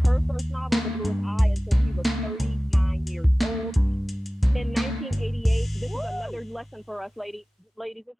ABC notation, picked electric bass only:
X:1
M:4/4
L:1/8
Q:1/4=89
K:Ebmix
V:1 name="Picked electric bass" clef=bass
E,,3 G,,2 D,,2 D,, | E,,3 G,,2 D,,2 G,,, | A,,,8 |]